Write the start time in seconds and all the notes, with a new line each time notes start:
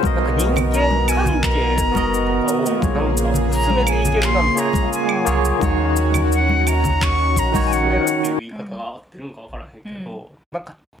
0.01 B1 D#3 B3 F#4 A#4, kick, high conga, shaker
0.07 D#5
0.40 shaker
0.56 low conga, claves, shaker
0.74 A#5, shaker
0.91 high conga
1.08 G#5, claves, shaker
1.26 kick, low conga, shaker
1.43 A#5, kick, clap, shaker
1.78 F#1, kick, shaker
1.92 B3 F#4 A#4, kick, high conga
1.97 D#5, shaker
2.14 shaker
2.48 shaker
2.66 shaker
2.79 C#3 A#3 F4 G#4, kick, high conga
2.83 A#1 C#5, shaker
3.17 shaker
3.34 low conga, shaker
3.53 A#5, shaker
3.70 high conga
3.87 G#5, claves, shaker
4.05 low conga, shaker
4.22 C6, clap, shaker
4.55 A#3 F4 G#4 C#5 A#5, shaker
4.73 kick, high conga, shaker
4.93 G#5, shaker
5.09 claves
5.25 C2 A#3 F4 G#4 C#5, shaker
5.45 shaker
5.59 D#2 D#3 C#4 D#4 F#4, kick, high conga, shaker
5.64 C#5
5.96 shaker
6.14 low conga, claves, shaker
6.32 F#5, shaker
6.49 high conga
6.67 A#5, claves, shaker
6.84 kick, low conga, shaker
7.02 C#6, kick, clap, shaker
7.36 A#1 A#5, kick, shaker
7.52 D#3 D#4 F#4, kick, high conga, shaker
7.56 C#5
7.66 G#5
7.73 F#5, shaker
8.07 shaker
8.25 shaker